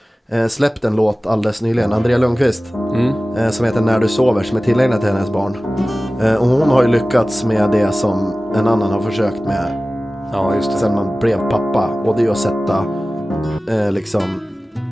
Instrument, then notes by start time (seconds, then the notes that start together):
grand piano
1.78 F2
2.74 G#3 D#4 F4
3.70 G#3 D#4 F4
4.66 G#3 D#4 F4
5.64 C2
6.59 G#3 D#4 F4
7.56 G#3 D#4 F4
8.50 G#3 D#4 F4
9.46 C#2
10.41 G#3 C#4 F4
11.37 G#3 C#4 F4
12.33 G#3 C#4 F4
13.30 D#2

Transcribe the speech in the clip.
eh, släppt en låt alldeles nyligen, Andrea Lundqvist. Mm. Eh, som heter När du sover, som är tillägnad till hennes barn. Eh, och hon har ju lyckats med det som en annan har försökt med Ja, just det. sen man blev pappa. Och det är ju att sätta eh, liksom